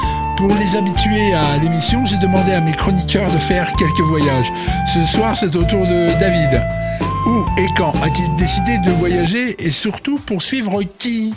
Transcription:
<<
  \new Staff \with { instrumentName = "Flute" } { \time 4/4 \key f \lydian \tempo 4 = 129 a''4 a''4 g''8 a''4 f''8 | g''8 g''2 r8 g''4 | c'''4 a''4 g''4 g''8 f''8 | e''2. c'''4 |
a''4 a''4 g''4 f''8 g''8 | }
  \new Staff \with { instrumentName = "Steel-string acoustic guitar" } { \time 4/4 \key f \lydian << { r4 <d a d' f'>8 <d' f'>8 r4 <d a d' f'>4 | r4 <d g b g'>8 <b g'>8 r4 <d g b g'>4 | r4 <f a c' f'>4 r2 | r4 <e a c' e'>8 <c' e'>8 r4 <e a c' e'>8 <c' e'>8 |
r4 <f a c' f'>8 <c' f'>8 r4 <f a c' f'>4 | } \\ { d2 a,2 | g,2 d2 | f,2 f,4 g,4 | a,2 e,2 |
f,2 c2 | } >> }
  \new Staff \with { instrumentName = "Fingered electric bass" } { \clef bass \time 4/4 \key f \lydian d,2 a,,2 | g,,2 d,2 | f,,2 c,2 | a,,4 b,,4 a,,4 g,,4 |
f,,4 c,4 b,,4 a,,4 | }
  \new DrumStaff \with { instrumentName = "Drums" } \drummode { \time 4/4 <hho bd>4 <hho sn>4 <hho bd>4 <hho sn>4 | <hho bd>4 <hho sn>4 <hho bd>4 <hho sn>8 bd8 | <hho bd>4 <hho sn>4 <hho bd>4 <hho sn>4 | <hho bd>4 <hho sn>4 <hho bd>4 <hho sn>4 |
<hho bd>4 <hho sn>4 <hho bd>4 <hho sn>4 | }
>>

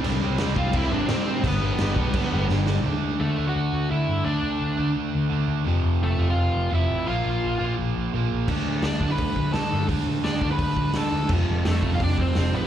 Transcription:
<<
  \new Staff \with { instrumentName = "Lead electric guitar" } { \time 4/4 \key d \dorian \tempo 4 = 170 r4. <f' f''>8 <e' e''>8 <d' d''>8 <c' c''>4 | <b b'>2. r4 | r4 <a a'>8. <fis' fis''>4~ <fis' fis''>16 <e' e''>4 | <d' d''>2 r2 |
r4 <a a'>8. <f' f''>4~ <f' f''>16 <e' e''>4 | <f' f''>2 r2 | r4 <d' d''>8. <b' b''>4~ <b' b''>16 <a' a''>4 | r4 <d' d''>8. <b' b''>4~ <b' b''>16 <a' a''>4 |
r4 <a a'>8. <f' f''>16 <d' d''>8 <c' c''>4 <b b'>8 | }
  \new Staff \with { instrumentName = "Overdriven electric guitar" } { \clef bass \time 4/4 \key d \dorian <c g c'>8 <c g c'>8 <c g c'>8 <c g c'>8 <c g c'>8 <c g c'>8 <c g c'>8 <c g c'>8 | <g, d g>8 <g, d g>8 <g, d g>8 <g, d g>8 <g, d g>8 <g, d g>8 <g, d g>8 <g, d g>8 | <d a d'>1 | <d a d'>1 |
<f, c f>1 | <bes, f bes>1 | <d a d'>1 | <d a d'>1 |
<f, c f>1 | }
  \new Staff \with { instrumentName = "Overdriven electric guitar" } { \clef bass \time 4/4 \key d \dorian <c g c'>8 <c g c'>8 <c g c'>8 <c g c'>8 <c g c'>8 <c g c'>8 <c g c'>8 <c g c'>8 | <g, d g>8 <g, d g>8 <g, d g>8 <g, d g>8 <g, d g>8 <g, d g>8 <g, d g>8 <g, d g>8 | <d a d'>4. <d a d'>4. <d a d'>4 | <d a d'>4. <d a d'>4. <d a d'>4 |
<f, c f>4. <f, c f>4. <f, c f>4 | <bes, f bes>4. <bes, f bes>4. <bes, f bes>4 | <d a d'>4. <d a d'>4. <d a d'>4 | <d a d'>4. <d a d'>4. <d a d'>4 |
<f, c f>4. <f, c f>4. <f, c f>4 | }
  \new Staff \with { instrumentName = "Picked electric bass" } { \clef bass \time 4/4 \key d \dorian c,8 c,8 c,8 c,8 c,8 a,,8 a,4 | g,,4 g,,8 b,,8 d,8 g,,8 g,,4 | d,8 d,8 d,8 d,8 d,8 d,8 d,8 g,8 | d,8 d,8 d,8 d,8 d,8 d,8 d,8 d,8 |
f,,8 f,,8 f,,8 f,,8 f,,8 f,,8 f,,8 a,,8 | bes,,8 bes,,8 bes,,8 bes,,8 bes,,8 bes,,8 bes,,8 bes,,8 | d,8 d,8 d,8 d,8 d,8 d,8 d,8 g,8 | d,8 d,8 d,8 d,8 d,8 d,8 d,8 d,8 |
f,,8 f,,8 f,,8 f,,8 f,,8 f,,8 f,,8 a,,8 | }
  \new DrumStaff \with { instrumentName = "Drums" } \drummode { \time 4/4 cymc4 <cymc sn>8 bd8 <cymc bd>4 <cymc sn>4 | <cymc bd>4 <cymc sn>8 bd8 <cymc bd>4 sn8 sn8 | r4 r4 r4 r4 | r4 r4 r4 r4 |
r4 r4 r4 r4 | r4 r4 r4 r4 | <cymc bd>4 <hho sn>8 bd8 <hho bd>8 bd8 <hho sn>4 | <hho bd>4 <hho sn>8 bd8 <hho bd>8 bd8 <hho sn>4 |
<cymc bd>4 <hho sn>8 bd8 <hho bd>8 bd8 <hho sn>4 | }
>>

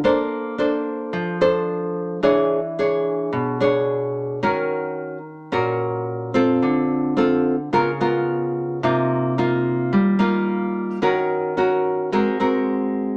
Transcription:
\new Staff \with { instrumentName = "Nylon-string guitar" } { \time 4/4 \key ees \lydian \tempo 4 = 109 << { <d' a' c''>4 <d' a' c''>4. <d' a' c''>4. | <d' gis' cis''>8 r8 <d' gis' cis''>4. <d' gis' cis''>4. | <des' ges' bes'>4. r8 <des' ges' bes'>4. <c' f' a'>8~ | <c' f' a'>4 <c' f' a'>8 r8 <ces' f' bes'>8 <ces' f' bes'>4. |
<bes ees' f'>4 <bes ees' f'>4. <bes ees' f'>4. | <des' ges' bes'>4 <des' ges' bes'>4 <c' ges' bes'>8 <c' ges' bes'>4. | } \\ { bes2 f2 | e2 b,2 | ees2 bes,2 | d2 des2 |
c2 g2 | ees2 aes2 | } >> }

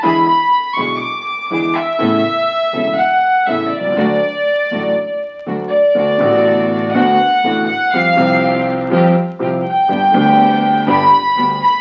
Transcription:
<<
  \new Staff \with { instrumentName = "Violin section" } { \time 4/4 \key d \major \tempo 4 = 122 b''8 b''4 cis'''8 d'''4 d'''8 e''8~ | e''2 fis''4 e''8 d''8~ | d''2. r8 d''8~ | d''2 fis''4. fis''8 |
f''4. r2 g''8~ | g''2 b''4. b''8 | }
  \new Staff \with { instrumentName = "String section" } { \time 4/4 \key d \major <d' e' gis'>8 r4 <d' e' gis'>8 r4 <d' e' gis'>8 r8 | <b cis' a'>8 r4 <b cis' a'>8 r4 <b cis' a'>8 r8 | <a d' fis'>8 r4 <a d' fis'>8 r4 <a d' fis'>8 r8 | <b d' fis'>8 <b d' fis'>4. <b d' fis'>8 r8 <b d' fis'>8 r8 |
<c' f' g'>8 <c' f' g'>4. <c' f' g'>8 r8 <c' f' g'>8 r8 | <b d' g'>8 <b d' g'>4. <b d' g'>8 r8 <b d' g'>8 r8 | }
  \new Staff \with { instrumentName = "Grand piano" } { \clef bass \time 4/4 \key d \major <e, d e gis b e'>8 r4 <b,, b, d gis b e'>8 r4 <e, d e gis b e'>8 r8 | <a,, a, cis a b e'>8 r4 <e,, e, cis a b e'>8 r4 <a,, a, cis a b e'>8 r32 b,,32 c,32 cis,32 | <d, d fis a fis'>8 r4 <a,, a, d fis a fis'>8 r4 <d, d fis a fis'>8 r8 | <d, d a b fis'>8 <a,, a, d a b fis'>4. <d, d a b fis'>8 r8 <a,, a, d a b fis'>8 r8 |
<f, f g c' g'>8 <c, c f g c' g'>4. <f, f g c' g'>8 r8 <c, c f g c' g'>8 r8 | <g,, g, d g b g'>8 <d, d g b g'>4. <g,, g, d g b g'>8 r8 <d, d g b g'>8 r8 | }
  \new Staff \with { instrumentName = "Upright bass" } { \clef bass \time 4/4 \key d \major e,16. r4 r32 b,,16. r4 r32 e,16. r8 r32 | a,,16. r4 r32 e,,16. r4 r32 a,,16. r16 b,,32 c,32 cis,32 | d,16. r4 r32 a,,16. r4 r32 d,16. r8 r32 | d,16. r32 a,,4~ a,,16. r32 d,16. r8 r32 a,,16. r8 r32 |
f,16. r32 c,4~ c,16. r32 f,16. r8 r32 c,16. r8 r32 | g,,16. r32 d,4~ d,16. r32 g,,16. r8 r32 d,16. r8 r32 | }
>>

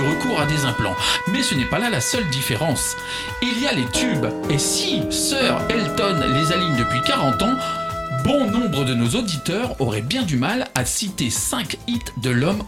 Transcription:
<<
  \new Staff \with { instrumentName = "Harmonica" } { \time 12/8 \key e \mixolydian \tempo 4. = 40 b'1~ b'4 r4 | e''1. | }
  \new Staff \with { instrumentName = "Steel-string acoustic guitar" } { \clef bass \time 12/8 \key e \mixolydian << { d'4 r2. r8 dis'8 g8 dis'8 | <e gis d' gis'>1. | } \\ { e,4 r2. r8 f,4. | e,1. | } >> }
>>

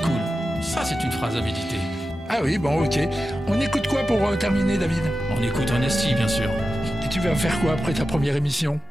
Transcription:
<<
  \new Staff \with { instrumentName = "Recorder" } { \time 4/4 \key g \major \tempo 4 = 87 e''4 fis''8. e''4. r8. | r8 e''8 d''8 d''8 b'4 b'4 | cis''4. e''2 r8 | }
  \new Staff \with { instrumentName = "Felt piano" } { \time 4/4 \key g \major <c' g' e''>2.~ <c' g' e''>8 r8 | <b g' d''>1 | <a g' cis''>1 | }
  \new Staff \with { instrumentName = "Ambient pad" } { \time 4/4 \key g \major << { g'1~ | g'1~ | g'1 | } \\ { <c' e'>1 | <b d'>1 | <a cis'>1 | } >> }
  \new Staff \with { instrumentName = "Steel-string acoustic guitar" } { \time 4/4 \key g \major <e g'>8 g8 c'8 g'8 c'4 c'8 g'8 | g'8 b8 d'8 g'8 d'8 b8 d'8 g'8 | <a, g'>8 g8 cis'8 g'8 cis'8 g8 cis'8 g'8 | }
  \new Staff \with { instrumentName = "Fingered electric bass" } { \clef bass \time 4/4 \key g \major e,8. d,16 c,8 e,8 e,8 fis,8 e,8 d,8 | g,,8. fis,,16 g,,8 g,,8 d,8 fis,,8 g,,8 g,,8 | a,,8. b,,16 a,,8 g,,8 a,,8 a,,8 b,,8 a,,8 | }
>>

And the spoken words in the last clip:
cool. Ça, c'est une phrase à méditer. Ah oui, bon, ok. On écoute quoi pour euh, terminer, David? On écoute Honesty, bien sûr. Et tu vas faire quoi après ta première émission?